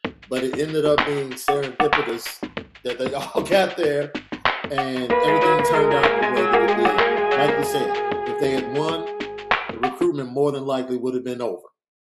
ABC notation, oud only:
X:1
M:4/4
L:1/16
Q:"Swing 16ths" 1/4=95
K:G#m
V:1 name="Oud" clef=bass
z16 | z16 | A, G, F, A, G, F, A, G, F, A, G, F, A, G, F, A, | z16 |]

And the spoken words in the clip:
But it ended up being serendipitous that they all got there and everything turned out the way that it did. Like you said, if they had won, the recruitment more than likely would have been over